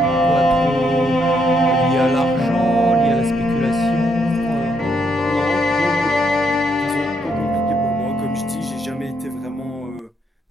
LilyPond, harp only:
<<
  \new Staff \with { instrumentName = "Harp" } { \time 6/8 \key f \mixolydian \tempo 4. = 49 << { d'''8 c'''4 a''8 g''4 | f''2. | bes'8 c''4 d''4 ees''8 | f''2. | } \\ { <f' a' f'' a''>8 <f'' a''>4 <c'' f''>4. | <bes' d''>2. | <d' g'>4. <g' bes'>4. | <a' c''>2. | } >> }
  \new Staff \with { instrumentName = "Harp" } { \time 6/8 \key f \mixolydian <a,, f a>16 f16 f'16 f16 c'16 f16 f'16 f16 c'16 f16 f'16 f16 | bes,,16 f16 f'16 f16 bes16 f16 f'16 f16 bes16 f16 d'16 f16 | g,,16 g16 bes16 g16 bes16 g16 bes16 g16 bes16 g16 d'16 g16 | f,,16 a16 c'16 a16 c'16 a16 c'16 a16 c'16 a16 f'16 a16 | }
>>